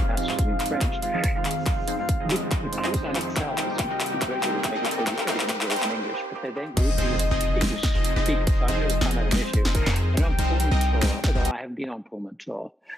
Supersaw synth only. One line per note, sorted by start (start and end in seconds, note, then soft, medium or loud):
0.00 0.12 F3 loud
0.00 0.12 C4 medium
0.00 0.12 D#4 medium
0.00 0.12 G#4 medium
0.00 0.12 C5 loud
0.17 0.47 F3 medium
0.17 0.47 C4 medium
0.17 0.47 D#4 medium
0.17 0.47 G#4 medium
0.17 0.47 C5 loud
0.50 0.79 F3 medium
0.50 0.79 C4 medium
0.50 0.79 D#4 medium
0.50 0.79 G#4 medium
0.50 0.79 D#5 loud
0.81 0.92 F3 medium
0.81 0.92 C4 medium
0.81 0.92 D#4 medium
0.81 0.92 G#4 medium
0.81 0.92 D#5 loud
1.14 1.33 F3 loud
1.14 1.33 C4 medium
1.14 1.33 D#4 medium
1.14 1.33 G#4 medium
1.14 1.33 D#5 loud
1.35 1.64 F3 medium
1.35 1.64 C4 medium
1.35 1.64 D#4 medium
1.35 1.64 G#4 medium
1.35 1.64 C5 medium
1.66 1.82 F3 loud
1.66 1.82 C4 medium
1.66 1.82 D#4 medium
1.66 1.82 G#4 medium
1.66 1.82 C5 loud
1.88 2.18 F3 medium
1.88 2.18 C4 medium
1.88 2.18 D#4 medium
1.88 2.18 G#4 medium
1.88 2.18 C5 loud
2.20 2.49 F3 medium
2.20 2.49 C4 medium
2.20 2.49 D#4 medium
2.20 2.49 G#4 medium
2.20 2.49 D#5 loud
2.51 2.62 F3 medium
2.51 2.62 C4 medium
2.51 2.62 D#4 medium
2.51 2.62 G#4 medium
2.51 2.62 D#5 loud
2.84 3.03 F3 loud
2.84 3.03 C4 medium
2.84 3.03 D#4 medium
2.84 3.03 G#4 medium
2.84 3.03 D#5 loud
3.05 3.34 F3 medium
3.05 3.34 C4 medium
3.05 3.34 D#4 medium
3.05 3.34 G#4 medium
3.05 3.34 C5 medium
3.36 3.52 G3 medium
3.36 3.52 C4 medium
3.36 3.52 D#4 medium
3.36 3.52 A#4 medium
3.36 3.52 C5 loud
3.58 3.88 G3 medium
3.58 3.88 C4 medium
3.58 3.88 D#4 medium
3.58 3.88 A#4 medium
3.58 3.88 C5 loud
3.91 4.19 G3 medium
3.91 4.19 C4 medium
3.91 4.19 D#4 medium
3.91 4.19 A#4 medium
3.91 4.19 D#5 medium
4.22 4.37 G3 medium
4.22 4.37 C4 medium
4.22 4.37 D#4 medium
4.22 4.37 A#4 medium
4.22 4.37 C5 loud
4.43 4.73 G3 medium
4.43 4.73 C4 medium
4.43 4.73 D#4 medium
4.43 4.73 A#4 medium
4.43 4.73 C5 loud
4.76 5.04 G3 loud
4.76 5.04 C4 medium
4.76 5.04 D#4 medium
4.76 5.04 A#4 medium
4.76 5.04 D#5 loud
5.07 5.23 G3 loud
5.07 5.23 C4 medium
5.07 5.23 D#4 medium
5.07 5.23 A#4 medium
5.07 5.23 C5 loud
5.28 5.48 G3 medium
5.28 5.48 C4 medium
5.28 5.48 D#4 medium
5.28 5.48 A#4 medium
5.28 5.48 C5 loud
5.49 5.65 G3 loud
5.49 5.65 C4 medium
5.49 5.65 D#4 medium
5.49 5.65 A#4 medium
5.49 5.65 C5 loud
5.71 5.90 G3 loud
5.71 5.90 C4 medium
5.71 5.90 D#4 medium
5.71 5.90 A#4 medium
5.71 5.90 C5 loud
6.77 6.93 F3 loud
6.77 6.93 C4 medium
6.77 6.93 D#4 medium
6.77 6.93 G#4 medium
6.77 6.93 C5 loud
6.98 7.28 F3 loud
6.98 7.28 C4 medium
6.98 7.28 D#4 medium
6.98 7.28 G#4 medium
6.98 7.28 C5 loud
7.31 7.60 F3 medium
7.31 7.60 C4 medium
7.31 7.60 D#4 medium
7.31 7.60 G#4 medium
7.31 7.60 D#5 loud
7.62 7.72 F3 loud
7.62 7.72 C4 medium
7.62 7.72 D#4 medium
7.62 7.72 G#4 medium
7.62 7.72 D#5 loud
7.95 8.13 F3 loud
7.95 8.13 C4 loud
7.95 8.13 D#4 medium
7.95 8.13 G#4 medium
7.95 8.13 D#5 loud
8.16 8.45 F3 medium
8.16 8.45 C4 medium
8.16 8.45 D#4 medium
8.16 8.45 G#4 medium
8.16 8.45 C5 medium
8.47 8.63 F3 loud
8.47 8.63 C4 medium
8.47 8.63 D#4 medium
8.47 8.63 G#4 medium
8.47 8.63 C5 loud
8.68 8.98 F3 loud
8.68 8.98 C4 medium
8.68 8.99 D#4 medium
8.68 8.98 G#4 medium
8.68 8.98 C5 loud
9.01 9.30 F3 medium
9.01 9.30 C4 medium
9.01 9.30 D#4 medium
9.01 9.30 G#4 medium
9.01 9.30 D#5 loud
9.32 9.43 F3 medium
9.32 9.43 C4 medium
9.32 9.43 D#4 medium
9.32 9.43 G#4 medium
9.32 9.43 D#5 loud
9.65 9.84 F3 medium
9.65 9.84 C4 medium
9.65 9.84 D#4 medium
9.65 9.84 G#4 medium
9.65 9.84 D#5 loud
9.86 10.15 F3 medium
9.86 10.15 C4 medium
9.86 10.15 D#4 medium
9.86 10.15 G#4 medium
9.86 10.15 C5 medium
10.17 10.33 G3 medium
10.17 10.33 C4 medium
10.17 10.33 D#4 medium
10.17 10.33 A#4 medium
10.17 10.33 C5 loud
10.39 10.69 G3 loud
10.39 10.69 C4 medium
10.39 10.69 D#4 medium
10.39 10.69 A#4 medium
10.39 10.69 C5 loud
10.71 11.00 G3 medium
10.71 11.00 C4 medium
10.71 11.00 D#4 medium
10.71 11.00 A#4 medium
10.71 11.00 D#5 loud
11.02 11.13 G3 medium
11.02 11.13 C4 medium
11.02 11.13 D#4 medium
11.02 11.13 A#4 medium
11.02 11.13 D#5 loud
11.35 11.51 G3 loud
11.35 11.51 C4 medium
11.35 11.51 D#4 medium
11.35 11.51 A#4 medium
11.35 11.51 D#5 loud